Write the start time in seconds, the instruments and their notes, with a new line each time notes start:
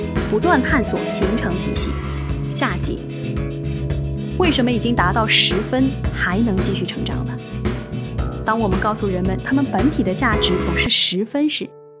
Already playing: tonewheel organ E3 G#3 B3 D#4
0.02 fingered electric bass E2, clean electric guitar D#4 G#4 B4, closed hi-hat
0.16 muted clean electric guitar stroke, kick, snare, clap, tambourine, muted conga, high conga
0.29 muted clean electric guitar stroke, closed hi-hat, low conga
0.42 fingered electric bass E2, grand piano F#3 G#3 D#4 D#5, clean electric guitar D#4 G#4 B4, open hi-hat, muted conga
0.55 clean electric guitar D#4 G#4 B4, closed hi-hat
0.69 fingered electric bass D#2, grand piano E5, muted clean electric guitar stroke, kick, closed hi-hat
0.82 muted clean electric guitar stroke, closed hi-hat
0.88 grand piano F#5
0.95 clean electric guitar D#4 G#4 B4, open hi-hat, muted conga
1.06 clean electric guitar G#4 B4, grand piano E5, closed hi-hat, high conga
1.10 clean electric guitar D#4
1.22 clean electric guitar D#4 G#4 B4, grand piano C#5, kick, snare, clap, tambourine
1.36 fingered electric bass A#1, muted clean electric guitar stroke, closed hi-hat
1.41 grand piano B4
1.49 fingered electric bass B1, muted clean electric guitar stroke, open hi-hat, muted conga, high conga, low conga
1.62 fingered electric bass C2, clean electric guitar D#4 G#4 B4, closed hi-hat
1.76 fingered electric bass C#2, tonewheel organ C#3 G#3 B3 E4, kick, crash
1.89 closed hi-hat
2.02 fingered electric bass C#2, open hi-hat, high conga
2.17 closed hi-hat
2.29 fingered electric bass C#3, kick, closed hi-hat, muted conga, high conga
2.42 closed hi-hat, low conga
2.56 open hi-hat, high conga
2.69 fingered electric bass C#2, closed hi-hat
2.83 fingered electric bass C#3, kick, closed hi-hat
2.97 closed hi-hat
3.09 open hi-hat, muted conga
3.23 fingered electric bass B2, closed hi-hat, high conga
3.36 fingered electric bass C#3, kick, closed hi-hat
3.50 closed hi-hat
3.63 fingered electric bass C#2, open hi-hat, high conga, low conga
3.76 fingered electric bass C2, closed hi-hat
3.90 fingered electric bass C#2, kick, closed hi-hat
4.04 closed hi-hat
4.16 open hi-hat, muted conga, high conga
4.30 fingered electric bass C#2, closed hi-hat
4.43 kick, snare, clap, muted conga, high conga
4.56 closed hi-hat, low conga
4.70 fingered electric bass B1, open hi-hat, muted conga, high conga
4.83 closed hi-hat
4.97 fingered electric bass C#2, kick, closed hi-hat, muted conga
5.11 closed hi-hat
5.23 open hi-hat
5.37 closed hi-hat, high conga
5.51 kick, snare, clap
5.65 closed hi-hat
5.77 fingered electric bass B1, tonewheel organ D#3 A3 F#4, open hi-hat, muted conga, high conga, low conga
5.91 closed hi-hat
6.04 kick, closed hi-hat, muted conga
6.18 closed hi-hat
6.30 fingered electric bass B1, open hi-hat, high conga
6.45 closed hi-hat
6.57 fingered electric bass B2, kick, snare, clap, muted conga, high conga
6.70 closed hi-hat, low conga
6.84 open hi-hat, muted conga, high conga
6.98 fingered electric bass B1, closed hi-hat
7.10 fingered electric bass B2, kick, closed hi-hat, muted conga
7.26 closed hi-hat
7.37 open hi-hat, muted conga
7.51 fingered electric bass B1, closed hi-hat, high conga
7.65 fingered electric bass B2, kick, snare, clap
7.79 closed hi-hat
7.91 fingered electric bass B2, open hi-hat, muted conga, high conga, low conga
8.05 fingered electric bass A#1, closed hi-hat
8.18 fingered electric bass B1, kick, closed hi-hat
8.32 closed hi-hat
8.45 open hi-hat, muted conga, high conga
8.59 fingered electric bass B1, closed hi-hat
8.71 kick, snare, clap, muted conga, high conga
8.85 closed hi-hat, low conga
8.98 fingered electric bass B1, open hi-hat, muted conga, high conga
9.11 closed hi-hat
9.25 fingered electric bass B2, kick, closed hi-hat
9.39 closed hi-hat
9.51 fingered electric bass B2, open hi-hat
9.65 fingered electric bass A2, closed hi-hat, high conga
9.79 fingered electric bass B2, kick, snare, clap
9.92 fingered electric bass B1, closed hi-hat
10.05 open hi-hat, high conga, low conga
10.19 fingered electric bass C2, closed hi-hat
10.31 fingered electric bass C#2, tonewheel organ C#3 G#3 B3 E4, grand piano G#3 B3 C#4 E4 B4, clean electric guitar E4 G#4 B4, kick, crash, muted conga
10.45 muted clean electric guitar stroke, closed hi-hat
10.58 fingered electric bass C#2, clean electric guitar E4 G#4 B4, open hi-hat, high conga
10.72 clean electric guitar E4 G#4 B4, closed hi-hat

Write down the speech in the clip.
不断探索形成体系。下集：为什么已经达到十分还能继续成长呢？当我们告诉人们他们本体的价值总是十分时，